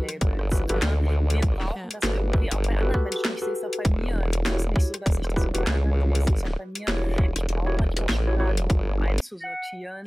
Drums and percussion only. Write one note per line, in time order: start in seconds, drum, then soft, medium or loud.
0.09 cross-stick medium
0.09 closed hi-hat medium
0.21 kick loud
0.21 closed hi-hat soft
0.39 cross-stick medium
0.52 kick medium
0.52 cross-stick medium
0.69 closed hi-hat medium
0.82 snare loud
0.82 closed hi-hat medium
1.30 closed hi-hat medium
1.42 kick loud
1.42 closed hi-hat medium
1.61 snare soft
1.91 closed hi-hat medium
2.03 snare loud
2.03 closed hi-hat medium
2.33 kick loud
2.51 cross-stick medium
2.51 closed hi-hat medium
2.64 closed hi-hat soft
2.94 kick medium
3.12 closed hi-hat medium
3.25 snare loud
3.25 closed hi-hat medium
3.73 closed hi-hat medium
3.85 kick loud
3.85 closed hi-hat medium
4.33 closed hi-hat medium
4.46 snare loud
4.46 closed hi-hat soft
4.76 kick loud
4.94 cross-stick medium
4.94 closed hi-hat medium
5.06 kick loud
5.06 closed hi-hat soft
5.24 cross-stick medium
5.36 kick medium
5.36 cross-stick soft
5.55 closed hi-hat medium
5.67 snare loud
5.67 closed hi-hat medium
6.15 closed hi-hat medium
6.27 kick loud
6.27 closed hi-hat medium
6.45 snare soft
6.75 closed hi-hat medium
6.88 snare loud
6.88 closed hi-hat soft
7.18 kick loud
7.36 cross-stick medium
7.36 closed hi-hat medium
7.49 closed hi-hat soft
7.79 kick medium
7.97 closed hi-hat medium
8.09 snare loud
8.57 closed hi-hat medium
8.70 kick loud
8.70 closed hi-hat soft